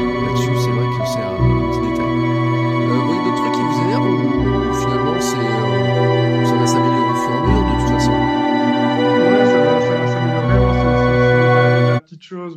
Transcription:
Already playing: cello section B2, celesta C#4 C#6, clarinet F#4, violin section D5 B5 C#6, impact
1.00 celesta E5
1.38 double bass section B1, cello section B2, clarinet E4, violin section D5 B5 C#6
2.91 clarinet D4
3.28 celesta C#6
4.04 clarinet F#4
4.42 double bass section B1, cello section B2, clarinet G4, violin section D5 G5 B5
5.95 clarinet E4, celesta G4 B4
7.09 celesta C#6
7.45 double bass section B1, cello section B2, clarinet D4, violin section D5 G5 B5
8.97 clarinet B4
10.49 double bass section B1, cello section B2, clarinet B4, violin section D5 F#5 C#6

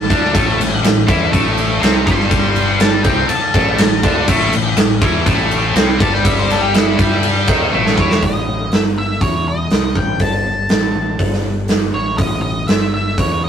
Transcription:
Already playing: lead electric guitar A5
0.10 picked electric bass D2, distorted electric guitar D3 D4, kick, crash
0.23 snare
0.34 picked electric bass A1, distorted electric guitar A2 A3, kick, crash
0.59 picked electric bass A1, distorted electric guitar A2, snare, crash
0.83 picked electric bass A1, distorted electric guitar A2, snare, crash
1.07 picked electric bass E2, distorted electric guitar E3 E4, kick, crash
1.31 picked electric bass A1, distorted electric guitar A2 A3, kick, crash
1.58 crash
1.80 picked electric bass C2, distorted electric guitar C3 C4, snare, crash
2.06 picked electric bass G1, distorted electric guitar G2 G3, lead electric guitar C6, kick, crash
2.20 snare
2.31 kick, crash
2.56 crash
2.80 lead electric guitar A5, snare, crash
3.04 picked electric bass C2, distorted electric guitar C3 C4, lead electric guitar G5, kick, crash
3.29 lead electric guitar A5, muted picked electric bass stroke, muted distorted electric guitar stroke, crash
3.54 picked electric bass A1, distorted electric guitar A2 A3, kick, crash
3.78 picked electric bass A1, distorted electric guitar A2, snare, crash
4.03 picked electric bass D2, distorted electric guitar D3 D4, kick, crash
4.28 picked electric bass A1, distorted electric guitar A2 A3, kick, crash
4.52 picked electric bass A1, distorted electric guitar A2, crash
4.76 picked electric bass A1, distorted electric guitar A2, snare, crash
5.02 picked electric bass E2, distorted electric guitar E3 E4, kick, crash
5.26 picked electric bass A1, distorted electric guitar A2 A3, kick, crash
5.51 crash
5.74 picked electric bass C2, distorted electric guitar C3 C4, snare, crash
5.89 lead electric guitar C6
5.99 picked electric bass G1, distorted electric guitar G2 G3, lead electric guitar A5, kick, crash
6.14 lead electric guitar G5, snare
6.25 lead electric guitar E5, kick, crash
6.39 lead electric guitar C5
6.50 lead electric guitar A4, snare, crash
6.61 lead electric guitar G4
6.74 lead electric guitar E4, snare, crash
6.98 picked electric bass G2, distorted electric guitar G3 G4, lead electric guitar E4, kick, crash
7.23 crash
7.47 picked electric bass D#2, distorted electric guitar D#3 D#4, kick, crash
7.72 picked electric bass A1, distorted electric guitar A2 A3, high tom
7.86 snare
7.97 picked electric bass E2, distorted electric guitar E3 E4, lead electric guitar C#5, kick
8.11 snare
8.22 picked electric bass A1, lead electric guitar D#5, kick, open hi-hat
8.71 picked electric bass G1, lead electric guitar E5, snare, open hi-hat
8.98 lead electric guitar E5
9.21 picked electric bass E2, lead electric guitar C#5, kick, open hi-hat
9.48 lead electric guitar D#5
9.71 picked electric bass C2, snare, open hi-hat
9.96 picked electric bass A1, lead electric guitar G5, kick
10.20 picked electric bass G1, lead electric guitar A5, kick, open hi-hat
10.69 picked electric bass A1, snare, open hi-hat
10.94 picked electric bass A1
11.19 picked electric bass G1, kick, open hi-hat
11.33 snare
11.68 snare, open hi-hat
11.93 picked electric bass A1, lead electric guitar C#5
12.18 picked electric bass A1, lead electric guitar D#5, kick, open hi-hat
12.42 lead electric guitar D#5
12.68 picked electric bass G1, lead electric guitar E5, snare, open hi-hat
12.94 lead electric guitar E5
13.18 picked electric bass E2, lead electric guitar C#5, kick, open hi-hat
13.44 lead electric guitar D#5

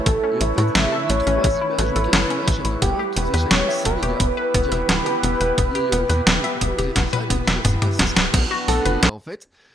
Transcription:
Already playing: analog synth pad A3 E4 B4 C#5
0.06 analog synth bass A1, synth arpeggio sound A3, analog synth lead A4, kick, closed hi-hat
0.23 synth arpeggio sound C#4
0.41 analog synth bass A1, synth arpeggio sound A3, analog synth lead C#5, closed hi-hat
0.58 analog synth bass A2, synth arpeggio sound E4, closed hi-hat
0.75 analog synth bass A1, synth arpeggio sound A3, analog synth lead E5, snare, closed hi-hat
0.92 synth arpeggio sound A4
1.10 analog synth bass A1, synth arpeggio sound A3, analog synth lead C#5, closed hi-hat
1.27 analog synth bass A1, synth arpeggio sound C#4, closed hi-hat
1.44 analog synth bass A1, synth arpeggio sound A3, kick, closed hi-hat
1.61 synth arpeggio sound E4
1.78 analog synth bass A1, synth arpeggio sound A3, analog synth lead B4, closed hi-hat
1.96 analog synth bass A1, synth arpeggio sound A4, closed hi-hat
2.13 analog synth bass G1, synth arpeggio sound A3, snare, closed hi-hat
2.30 synth arpeggio sound C#4, closed hi-hat
2.47 analog synth bass A1, synth arpeggio sound A3, kick, closed hi-hat
2.65 analog synth bass A1, synth arpeggio sound E4, closed hi-hat
2.82 analog synth bass E1, synth arpeggio sound B3, analog synth lead G4, analog synth pad G4, kick, closed hi-hat
2.99 synth arpeggio sound G4
3.16 analog synth bass E1, synth arpeggio sound B3, analog synth lead B4, closed hi-hat
3.34 analog synth bass E2, synth arpeggio sound B4, closed hi-hat
3.51 analog synth bass E1, synth arpeggio sound B3, analog synth lead C#5, snare, closed hi-hat
3.68 synth arpeggio sound E5
3.85 analog synth bass E1, synth arpeggio sound B3, analog synth lead B4, kick, closed hi-hat
4.03 analog synth bass E1, synth arpeggio sound G4, closed hi-hat
4.20 analog synth bass E1, synth arpeggio sound B3, kick, closed hi-hat
4.37 synth arpeggio sound B4
4.54 analog synth bass E1, synth arpeggio sound B3, kick, closed hi-hat
4.72 analog synth bass E1, synth arpeggio sound E5, closed hi-hat
4.89 analog synth bass D1, synth arpeggio sound B3, snare, closed hi-hat
5.06 synth arpeggio sound G4, closed hi-hat
5.23 analog synth bass E1, synth arpeggio sound B3, closed hi-hat
5.41 analog synth bass E1, synth arpeggio sound B4, closed hi-hat
5.58 analog synth bass E1, synth arpeggio sound B3, kick, closed hi-hat
5.75 synth arpeggio sound G4, closed hi-hat
5.92 analog synth bass E1, synth arpeggio sound B3, closed hi-hat
6.09 analog synth bass E2, synth arpeggio sound B4, closed hi-hat
6.27 analog synth bass E1, synth arpeggio sound B3, snare, closed hi-hat
6.44 synth arpeggio sound E5, closed hi-hat
6.61 analog synth bass E1, synth arpeggio sound B3, kick, closed hi-hat
6.78 analog synth bass E1, synth arpeggio sound G4, closed hi-hat
6.96 analog synth bass E1, synth arpeggio sound B3, kick, snare, closed hi-hat
7.13 synth arpeggio sound B4, closed hi-hat, high tom
7.30 analog synth bass E1, synth arpeggio sound B3, kick, closed hi-hat
7.47 analog synth bass E1, synth arpeggio sound E5, snare, closed hi-hat
7.65 analog synth bass E1, synth arpeggio sound B3, closed hi-hat, mid tom
7.82 synth arpeggio sound G4, closed hi-hat, mid tom
7.99 analog synth bass E1, synth arpeggio sound B3, kick, snare, closed hi-hat
8.16 analog synth bass D1, synth arpeggio sound B4, snare, closed hi-hat
8.34 analog synth bass B1, synth arpeggio sound B3, analog synth pad B3 D4 B4 F#5, kick, closed hi-hat, crash
8.51 synth arpeggio sound F#4
8.68 analog synth bass B1, synth arpeggio sound B3, analog synth lead A4, open hi-hat
8.85 analog synth bass F#1, synth arpeggio sound B4, closed hi-hat
9.03 analog synth bass B1, synth arpeggio sound B3, analog synth lead B4, snare, closed hi-hat

